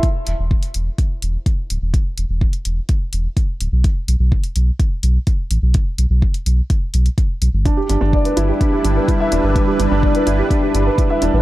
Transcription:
<<
  \new Staff \with { instrumentName = "Grand piano" } { \time 4/4 \key g \major \tempo 4 = 126 r1 | r1 | r1 | r1 |
d'16 g'16 d'16 d'16 d''16 b'16 e'16 g'16 d'16 g'16 d'16 b'16 e'16 e''16 d'16 b'16 | d'16 g'16 d'16 d'16 d''16 b'16 e'16 g'16 d'16 g'16 d'16 b'16 e'16 e''16 d'16 b'16 | }
  \new Staff \with { instrumentName = "Analog synth pad" } { \time 4/4 \key g \major r1 | r1 | r1 | r1 |
<g d' e' b'>1~ | <g d' e' b'>1 | }
  \new Staff \with { instrumentName = "Analog synth bass" } { \clef bass \time 4/4 \key g \major r8 e,,16 e,,16 r8 e,,16 r8. e,,16 r8. d,,16 e,,16 | r8 e,,16 e,,16 r8 e,,16 r8. e,,16 r8. d,,16 b,,16 | r8 b,,16 b,,16 r8 b,,16 r8. b,,16 r8. a,,16 b,,16 | r8 b,,16 b,,16 r8 b,,16 r8. b,,16 r8. b,,16 g,,16 |
r8 g,,16 g,,16 r8 g,,16 r8. g,,16 r8. e,,16 g,,16 | r8 g,,16 g,,16 r8 g,,16 r8. g,,16 r8. e,,16 a,,16 | }
  \new DrumStaff \with { instrumentName = "Drums" } \drummode { \time 4/4 <hh bd>8 hh8 bd16 hh16 hh8 <hh bd>8 hh8 <hh bd>8 hh8 | <hh bd>8 hh8 bd16 hh16 hh8 <hh bd>8 hh8 <hh bd>8 hh8 | <hh bd>8 hh8 bd16 hh16 hh8 <hh bd>8 hh8 <hh bd>8 hh8 | <hh bd>8 hh8 bd16 hh16 hh8 <hh bd>8 hh16 hh16 <hh bd>8 hh8 |
<hh bd>8 hh8 bd16 hh16 hh8 <hh bd>8 hh8 <hh bd>8 hh8 | <hh bd>8 hh8 bd16 hh16 hh8 <hh bd>8 hh8 <hh bd>8 hh8 | }
>>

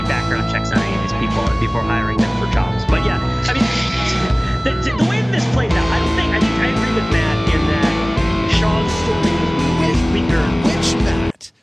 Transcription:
<<
  \new Staff \with { instrumentName = "Lead electric guitar" } { \time 4/4 \key a \dorian \tempo 4 = 85 e''4 cis''4 cis''4 b'8 a'8 | e''2. r4 | c''4 e''4 d''4. c''8 | b'2 r2 | }
  \new Staff \with { instrumentName = "Clean electric guitar" } { \clef bass \time 4/4 \key a \dorian <a, e a>8 <a, e>8 <a, e>8 <a, e a>8 <a, e>8 <a, e a>8 <a, e>8 <a, e>8 | <b, e fis>8 <b, e>8 <b, e>8 <b, e fis>8 r8 <b, e fis>8 <b, e>8 <b, e>8 | <a, e a>8 <a, e>8 <a, e>8 <a, e a>8 <a, e>8 <a, e>8 <a, e a>8 <a, e>8 | <e g d'>8 <e g d'>8 <e g>8 <e g d'>8 <e g>8 <e g>8 <e g>8 <e g>8 | }
  \new Staff \with { instrumentName = "Distorted electric guitar" } { \clef bass \time 4/4 \key a \dorian r1 | r1 | <a, e a>8 <a, e a>8 <a, e a>8 <a, e a>8 <a, e a>8 <a, e a>8 <a, e a>8 <a, e a>8 | <e, b, e>8 <e, b, e>8 <e, b, e>8 <e, b, e>8 <e, b, e>8 <e, b, e>8 <e, b, e>8 <e, b, e>8 | }
  \new Staff \with { instrumentName = "Fingered electric bass" } { \clef bass \time 4/4 \key a \dorian a,,8 a,,8 a,,8 a,,8 a,,8 a,,8 ais,,4 | b,,8 b,,8 b,,8 b,,8 b,,8 b,,8 b,4 | a,,8 a,,8 a,,8 a,,8 a,,8 e,8 a,,8 fis,,8 | e,,8 e,,8 e,,8 e,,8 e,,8 b,,8 e,,8 e,,8 | }
  \new DrumStaff \with { instrumentName = "Drums" } \drummode { \time 4/4 hho4 <hho sn>8. sn16 <hho bd>4 <hho sn>8 bd8 | <hho bd>4 <hho sn>8. sn16 <hho bd>4 <hho sn>8 sn16 tomfh16 | <cymc bd>8 hh8 <hh sn>8 hh8 <hh bd>8 <hh bd>8 <hh sn>8 <hh bd>8 | <hh bd>8 hh8 <hh sn>8 hh8 <hh bd>8 <hh bd>8 <hh sn>8 <hh bd>8 | }
>>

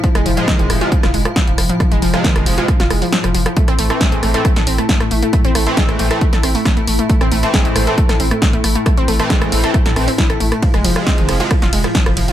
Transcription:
<<
  \new Staff \with { instrumentName = "Synth arpeggio sound" } { \time 4/4 \key a \minor \tempo 4 = 136 f16 aes16 f16 f16 dis16 dis16 f16 f'16 f16 f'16 aes16 f16 f16 f16 f16 f16 | f16 aes16 f16 f16 dis16 dis16 f16 f'16 f16 f'16 aes16 f16 f16 f16 f16 f16 | a16 c'16 a16 a16 gis16 gis16 a16 a'16 a16 a'16 c'16 a16 a16 a16 a16 a16 | a16 c'16 a16 a16 gis16 gis16 a16 a'16 a16 a'16 c'16 a16 a16 a16 a16 a16 |
a16 c'16 a16 a16 gis16 gis16 a16 a'16 a16 a'16 c'16 a16 a16 a16 a16 a16 | a16 c'16 a16 a16 gis16 gis16 a16 a'16 a16 a'16 c'16 c'16 e'16 a'16 a16 a16 | f16 aes16 f16 f16 c'16 dis16 f16 f'16 f16 f'16 aes16 f16 f16 f16 f16 f16 | }
  \new Staff \with { instrumentName = "Analog polysynth" } { \clef bass \time 4/4 \key a \minor r8. <c f aes>4 <c f aes>16 r2 | r8. <c f aes>4 <c f aes>16 r2 | r8. <e a c'>4 <e a c'>16 r2 | r8. <e a c'>4 <e a c'>16 r2 |
r8. <e a c'>4 <e a c'>16 r2 | r8. <e a c'>4 <e a c'>16 r8 <e a c'>16 r4 r16 | r8. <c f aes>4 <c f aes>16 r2 | }
  \new Staff \with { instrumentName = "Synth drone" } { \clef bass \time 4/4 \key a \minor <a, e'>1~ | <a, e'>1 | <a, e'>1~ | <a, e'>1~ |
<a, e'>1~ | <a, e'>1~ | <a, e'>1 | }
  \new Staff \with { instrumentName = "Sub bass" } { \clef bass \time 4/4 \key a \minor r16 f,,16 f,,16 r8 f,,16 f,,16 r8 f,,16 f,,16 r8 f,,16 f,,16 r16 | r16 f,,16 f,,16 r8 f,,16 f,,16 r8 f,,16 f,,16 r8 f,,16 f,,16 r16 | r16 a,,16 a,,16 r8 a,,16 a,,16 r8 a,,16 a,,16 r8 a,,16 a,,16 r16 | r16 a,,16 a,,16 r8 a,,16 a,,16 r8 a,,16 a,,16 r8 a,,16 a,,16 r16 |
r16 a,,16 a,,16 r8 a,,16 a,,16 r8 a,,16 a,,16 r8 a,,16 a,,16 r16 | r16 a,,16 a,,16 r8 a,,16 a,,16 r8 a,,16 a,,16 r8 a,,16 a,,16 r16 | r16 f,,16 f,,16 r8 f,,16 f,,16 r8 f,,16 f,,16 r8 f,,16 f,,16 r16 | }
  \new DrumStaff \with { instrumentName = "Drums" } \drummode { \time 4/4 <hh bd>16 <hh ss>16 hho16 hh16 <hh bd ss sn>16 hh16 <hho ss>16 hh16 <hh bd>16 <hh ss sn>16 hho16 <hh ss>16 <hh bd sn>16 hh16 <hho ss>16 hh16 | <hh bd ss>16 hh16 hho16 <hh ss>16 <hh bd sn>16 <hh ss>16 hho16 hh16 <hh bd ss>16 <hh sn>16 <hho ss>16 hho16 <hh sn>16 <hh ss>16 hho16 <hh ss>16 | <hh bd>16 <hh ss>16 hho16 <hh ss>16 <hh bd sn>16 hh16 <hho ss>16 hh16 <hh bd ss>16 <hh sn>16 hho16 <hh ss>16 <hh bd sn>16 <hh ss>16 hho16 hh16 | <hh bd ss>16 hh16 <hho ss>16 hh16 <hh bd sn>16 <hh ss>16 hho16 <hh ss>16 <hh bd>16 <hh sn>16 <hho ss>16 hho16 <hh bd ss sn>16 hh16 hho16 hh16 |
<hh bd>16 <hh ss>16 hho16 hh16 <hh bd ss sn>16 hh16 <hho ss>16 hh16 <hh bd>16 <hh ss sn>16 hho16 <hh ss>16 <hh bd sn>16 hh16 <hho ss>16 hh16 | <hh bd ss>16 hh16 hho16 <hh ss>16 <hh bd sn>16 <hh ss>16 hho16 hh16 <hh bd ss>16 <hh sn>16 <hho ss>16 hho16 <hh bd sn>16 <hh ss>16 hho16 <hh ss>16 | <hh bd cymr>16 <hh ss>16 <hho cymr>16 <hh ss>16 <hh bd cymr sn>16 hh16 <hho cymr ss>16 hh16 <hh bd cymr ss>16 <hh sn>16 <hho cymr>16 <hh ss>16 <hh bd cymr sn>16 <hh ss>16 <hho cymr>16 hh16 | }
>>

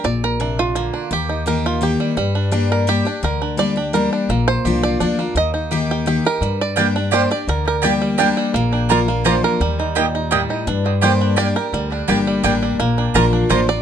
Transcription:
<<
  \new Staff \with { instrumentName = "Mandolin" } { \time 3/4 \key g \minor \tempo 4 = 169 r2. | r2. | r2. | r2. |
r2. | r2. | r4 <bes g' d'' g''>16 r8. <bes g' d'' g''>16 r8. | r4 <bes g' d'' g''>16 r8. <bes g' d'' g''>16 r8. |
r4 <bes f' d'' bes''>16 r8. <bes f' d'' bes''>16 r8. | r4 <bes g' ees'' g''>16 r8. <bes g' ees'' g''>16 r8. | r4 <bes g' d'' g''>16 r8. <bes g' d'' g''>16 r8. | r4 <bes g' d'' g''>16 r8. <bes g' d'' g''>16 r8. |
r4 <bes f' d'' bes''>16 r8. <bes f' d'' bes''>16 r8. | }
  \new Staff \with { instrumentName = "Five-string banjo" } { \time 3/4 \key g \minor << { d''8 bes'4 f'4. | g'4 bes'8 f'8 g'4~ | g'8 r4 bes'8 g'4 | bes'4 d''4 bes'8 r8 |
r8 c''4 d''4. | ees''4 r8 g'8 g'8 bes'8~ | bes'8 d''4. c''8 d''8 | bes'8 bes'8 g'8 r4. |
r4 bes'4 c''8 bes'8~ | bes'8 r2 r8 | r4 c''4 d''8 bes'8~ | bes'8 r2 r8 |
r4 bes'4 c''8 d''8 | } \\ { r4 d'4 bes8 d'8 | r8 ees'4. r8 g8 | g8 d'8 d'4. d'8~ | d'8 d'4 d'4 d'8 |
bes4 g'4 d'8 bes8 | r8 ees'8 g'4. r8 | g4 d'8 d'4. | r4. g8 d'8 g8 |
bes8 d'4 bes4. | g8 ees'8 ees'8 ees'8 g8 ees'8 | d'8 d4 d'4. | g8 d'8 g'8 g8 d'8 g8 |
bes8 d'4 d'4. | } >> }
  \new Staff \with { instrumentName = "Steel-string acoustic guitar" } { \time 3/4 \key g \minor << { r2. | r4 <ees bes ees' g'>4 <ees bes ees' g'>4 | r4 <g bes d' g'>4 <g bes d' g'>8 <d' g'>8 | r4 <g bes d' g'>8 <d' g'>8 <g bes d' g'>4 |
r4 <f bes d' f'>4 <f bes d' f'>8 <d' f'>8 | r4 <ees bes ees' g'>4 <ees bes ees' g'>8 <ees' g'>8 | r4 <g bes d' g'>8 <d' g'>8 <g bes d' g'>8 <d' g'>8 | r4 <g bes d' g'>4 <g bes d' g'>4 |
r4 <f bes d' f'>8 <d' f'>8 <f bes d' f'>4 | r2. | r4 <g bes d' g'>4 <g bes d' g'>8 <d' g'>8 | r4 <g bes d' g'>4 <g bes d' g'>4 |
r4 <f bes d' f'>4 <f bes d' f'>8 <d' f'>8 | } \\ { bes,4 c4 d4 | ees2 r4 | g,2 r4 | d2 r4 |
bes,2 r4 | ees2 r4 | g,2 r4 | d2 r4 |
bes,2 r4 | ees4 bes,4 a,4 | g,2 r4 | d2 r4 |
bes,2 r4 | } >> }
  \new Staff \with { instrumentName = "Upright bass" } { \clef bass \time 3/4 \key g \minor bes,,2. | ees,2. | g,2. | d,2. |
bes,,4 c,4 d,4 | ees,2. | g,2. | d,2. |
bes,,2. | ees,2. | g,2. | d,4 g,,4 a,,4 |
bes,,4 bes,,4 a,,4 | }
>>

